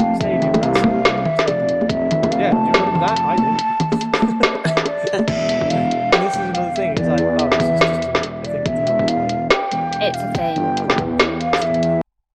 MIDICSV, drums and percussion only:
0, 0, Header, 1, 2, 480
1, 0, Start_track
1, 0, Tempo, 422535
1, 235, Time_signature, 4, 2, 24, 8
1, 13650, End_track
2, 0, Start_track
2, 0, Title_t, "Drums"
2, 234, Note_on_c, 9, 36, 118
2, 236, Note_on_c, 9, 42, 76
2, 347, Note_off_c, 9, 36, 0
2, 349, Note_off_c, 9, 42, 0
2, 476, Note_on_c, 9, 42, 50
2, 477, Note_on_c, 9, 64, 79
2, 590, Note_off_c, 9, 42, 0
2, 591, Note_off_c, 9, 64, 0
2, 615, Note_on_c, 9, 60, 69
2, 619, Note_on_c, 9, 42, 51
2, 622, Note_on_c, 9, 63, 66
2, 625, Note_on_c, 9, 64, 82
2, 715, Note_off_c, 9, 42, 0
2, 715, Note_on_c, 9, 42, 78
2, 729, Note_off_c, 9, 60, 0
2, 736, Note_off_c, 9, 63, 0
2, 739, Note_off_c, 9, 64, 0
2, 829, Note_off_c, 9, 42, 0
2, 858, Note_on_c, 9, 38, 36
2, 953, Note_on_c, 9, 36, 101
2, 953, Note_on_c, 9, 63, 94
2, 972, Note_off_c, 9, 38, 0
2, 1066, Note_off_c, 9, 63, 0
2, 1067, Note_off_c, 9, 36, 0
2, 1194, Note_on_c, 9, 38, 116
2, 1194, Note_on_c, 9, 42, 75
2, 1308, Note_off_c, 9, 38, 0
2, 1308, Note_off_c, 9, 42, 0
2, 1337, Note_on_c, 9, 60, 38
2, 1425, Note_on_c, 9, 64, 88
2, 1451, Note_off_c, 9, 60, 0
2, 1538, Note_off_c, 9, 64, 0
2, 1577, Note_on_c, 9, 38, 36
2, 1577, Note_on_c, 9, 42, 51
2, 1676, Note_off_c, 9, 42, 0
2, 1676, Note_on_c, 9, 42, 78
2, 1680, Note_on_c, 9, 60, 49
2, 1691, Note_off_c, 9, 38, 0
2, 1790, Note_off_c, 9, 42, 0
2, 1794, Note_off_c, 9, 60, 0
2, 1915, Note_on_c, 9, 42, 51
2, 2029, Note_off_c, 9, 42, 0
2, 2057, Note_on_c, 9, 63, 60
2, 2062, Note_on_c, 9, 60, 33
2, 2152, Note_on_c, 9, 36, 115
2, 2154, Note_on_c, 9, 42, 82
2, 2170, Note_off_c, 9, 63, 0
2, 2176, Note_off_c, 9, 60, 0
2, 2265, Note_off_c, 9, 36, 0
2, 2268, Note_off_c, 9, 42, 0
2, 2394, Note_on_c, 9, 42, 54
2, 2403, Note_on_c, 9, 64, 90
2, 2507, Note_off_c, 9, 42, 0
2, 2516, Note_off_c, 9, 64, 0
2, 2534, Note_on_c, 9, 36, 57
2, 2534, Note_on_c, 9, 63, 61
2, 2536, Note_on_c, 9, 42, 53
2, 2541, Note_on_c, 9, 64, 80
2, 2542, Note_on_c, 9, 60, 65
2, 2634, Note_off_c, 9, 42, 0
2, 2634, Note_on_c, 9, 42, 79
2, 2648, Note_off_c, 9, 36, 0
2, 2648, Note_off_c, 9, 63, 0
2, 2655, Note_off_c, 9, 60, 0
2, 2655, Note_off_c, 9, 64, 0
2, 2747, Note_off_c, 9, 42, 0
2, 2865, Note_on_c, 9, 63, 84
2, 2978, Note_off_c, 9, 63, 0
2, 3114, Note_on_c, 9, 38, 110
2, 3114, Note_on_c, 9, 42, 75
2, 3228, Note_off_c, 9, 38, 0
2, 3228, Note_off_c, 9, 42, 0
2, 3258, Note_on_c, 9, 60, 37
2, 3353, Note_on_c, 9, 64, 84
2, 3371, Note_off_c, 9, 60, 0
2, 3467, Note_off_c, 9, 64, 0
2, 3497, Note_on_c, 9, 42, 55
2, 3595, Note_off_c, 9, 42, 0
2, 3595, Note_on_c, 9, 42, 79
2, 3708, Note_off_c, 9, 42, 0
2, 3836, Note_on_c, 9, 42, 53
2, 3836, Note_on_c, 9, 63, 76
2, 3949, Note_off_c, 9, 42, 0
2, 3950, Note_off_c, 9, 63, 0
2, 4076, Note_on_c, 9, 42, 88
2, 4189, Note_off_c, 9, 42, 0
2, 4316, Note_on_c, 9, 42, 56
2, 4317, Note_on_c, 9, 64, 91
2, 4429, Note_off_c, 9, 42, 0
2, 4430, Note_off_c, 9, 64, 0
2, 4451, Note_on_c, 9, 60, 72
2, 4454, Note_on_c, 9, 64, 79
2, 4458, Note_on_c, 9, 63, 58
2, 4459, Note_on_c, 9, 42, 55
2, 4556, Note_off_c, 9, 42, 0
2, 4556, Note_on_c, 9, 42, 81
2, 4565, Note_off_c, 9, 60, 0
2, 4568, Note_off_c, 9, 64, 0
2, 4572, Note_off_c, 9, 63, 0
2, 4670, Note_off_c, 9, 42, 0
2, 4699, Note_on_c, 9, 38, 36
2, 4796, Note_on_c, 9, 63, 98
2, 4813, Note_off_c, 9, 38, 0
2, 4910, Note_off_c, 9, 63, 0
2, 5036, Note_on_c, 9, 38, 111
2, 5036, Note_on_c, 9, 42, 81
2, 5149, Note_off_c, 9, 38, 0
2, 5149, Note_off_c, 9, 42, 0
2, 5171, Note_on_c, 9, 60, 37
2, 5284, Note_off_c, 9, 60, 0
2, 5284, Note_on_c, 9, 64, 96
2, 5398, Note_off_c, 9, 64, 0
2, 5418, Note_on_c, 9, 38, 37
2, 5418, Note_on_c, 9, 42, 56
2, 5513, Note_on_c, 9, 60, 51
2, 5516, Note_off_c, 9, 42, 0
2, 5516, Note_on_c, 9, 42, 85
2, 5532, Note_off_c, 9, 38, 0
2, 5627, Note_off_c, 9, 60, 0
2, 5630, Note_off_c, 9, 42, 0
2, 5758, Note_on_c, 9, 42, 56
2, 5872, Note_off_c, 9, 42, 0
2, 5894, Note_on_c, 9, 60, 41
2, 5902, Note_on_c, 9, 63, 57
2, 5995, Note_on_c, 9, 36, 119
2, 5996, Note_on_c, 9, 42, 87
2, 5996, Note_on_c, 9, 49, 113
2, 6008, Note_off_c, 9, 60, 0
2, 6015, Note_off_c, 9, 63, 0
2, 6108, Note_off_c, 9, 36, 0
2, 6110, Note_off_c, 9, 42, 0
2, 6110, Note_off_c, 9, 49, 0
2, 6237, Note_on_c, 9, 42, 64
2, 6351, Note_off_c, 9, 42, 0
2, 6377, Note_on_c, 9, 36, 60
2, 6478, Note_on_c, 9, 42, 85
2, 6491, Note_off_c, 9, 36, 0
2, 6592, Note_off_c, 9, 42, 0
2, 6717, Note_on_c, 9, 42, 55
2, 6831, Note_off_c, 9, 42, 0
2, 6958, Note_on_c, 9, 38, 121
2, 6958, Note_on_c, 9, 42, 83
2, 7071, Note_off_c, 9, 38, 0
2, 7071, Note_off_c, 9, 42, 0
2, 7196, Note_on_c, 9, 42, 58
2, 7310, Note_off_c, 9, 42, 0
2, 7436, Note_on_c, 9, 42, 84
2, 7550, Note_off_c, 9, 42, 0
2, 7676, Note_on_c, 9, 42, 58
2, 7790, Note_off_c, 9, 42, 0
2, 7913, Note_on_c, 9, 36, 127
2, 7916, Note_on_c, 9, 42, 86
2, 8027, Note_off_c, 9, 36, 0
2, 8030, Note_off_c, 9, 42, 0
2, 8155, Note_on_c, 9, 42, 65
2, 8269, Note_off_c, 9, 42, 0
2, 8396, Note_on_c, 9, 42, 88
2, 8510, Note_off_c, 9, 42, 0
2, 8539, Note_on_c, 9, 38, 39
2, 8633, Note_on_c, 9, 36, 107
2, 8636, Note_on_c, 9, 42, 59
2, 8652, Note_off_c, 9, 38, 0
2, 8747, Note_off_c, 9, 36, 0
2, 8749, Note_off_c, 9, 42, 0
2, 8875, Note_on_c, 9, 38, 123
2, 8875, Note_on_c, 9, 42, 83
2, 8989, Note_off_c, 9, 38, 0
2, 8989, Note_off_c, 9, 42, 0
2, 9115, Note_on_c, 9, 42, 60
2, 9229, Note_off_c, 9, 42, 0
2, 9258, Note_on_c, 9, 38, 39
2, 9354, Note_on_c, 9, 42, 85
2, 9371, Note_off_c, 9, 38, 0
2, 9468, Note_off_c, 9, 42, 0
2, 9594, Note_on_c, 9, 42, 57
2, 9708, Note_off_c, 9, 42, 0
2, 9833, Note_on_c, 9, 42, 87
2, 9834, Note_on_c, 9, 36, 125
2, 9947, Note_off_c, 9, 36, 0
2, 9947, Note_off_c, 9, 42, 0
2, 10073, Note_on_c, 9, 42, 63
2, 10187, Note_off_c, 9, 42, 0
2, 10216, Note_on_c, 9, 36, 64
2, 10314, Note_on_c, 9, 42, 85
2, 10330, Note_off_c, 9, 36, 0
2, 10427, Note_off_c, 9, 42, 0
2, 10555, Note_on_c, 9, 42, 55
2, 10668, Note_off_c, 9, 42, 0
2, 10795, Note_on_c, 9, 38, 124
2, 10795, Note_on_c, 9, 42, 83
2, 10909, Note_off_c, 9, 38, 0
2, 10909, Note_off_c, 9, 42, 0
2, 11034, Note_on_c, 9, 42, 60
2, 11148, Note_off_c, 9, 42, 0
2, 11275, Note_on_c, 9, 42, 81
2, 11389, Note_off_c, 9, 42, 0
2, 11515, Note_on_c, 9, 42, 54
2, 11629, Note_off_c, 9, 42, 0
2, 11753, Note_on_c, 9, 36, 126
2, 11755, Note_on_c, 9, 42, 83
2, 11866, Note_off_c, 9, 36, 0
2, 11869, Note_off_c, 9, 42, 0
2, 11995, Note_on_c, 9, 42, 61
2, 12108, Note_off_c, 9, 42, 0
2, 12235, Note_on_c, 9, 42, 80
2, 12348, Note_off_c, 9, 42, 0
2, 12378, Note_on_c, 9, 38, 40
2, 12473, Note_on_c, 9, 36, 109
2, 12476, Note_on_c, 9, 42, 55
2, 12491, Note_off_c, 9, 38, 0
2, 12587, Note_off_c, 9, 36, 0
2, 12590, Note_off_c, 9, 42, 0
2, 12716, Note_on_c, 9, 38, 121
2, 12716, Note_on_c, 9, 42, 78
2, 12830, Note_off_c, 9, 38, 0
2, 12830, Note_off_c, 9, 42, 0
2, 12956, Note_on_c, 9, 42, 56
2, 13069, Note_off_c, 9, 42, 0
2, 13099, Note_on_c, 9, 38, 38
2, 13195, Note_on_c, 9, 42, 80
2, 13212, Note_off_c, 9, 38, 0
2, 13309, Note_off_c, 9, 42, 0
2, 13339, Note_on_c, 9, 42, 37
2, 13437, Note_off_c, 9, 42, 0
2, 13437, Note_on_c, 9, 42, 54
2, 13550, Note_off_c, 9, 42, 0
2, 13650, End_track
0, 0, End_of_file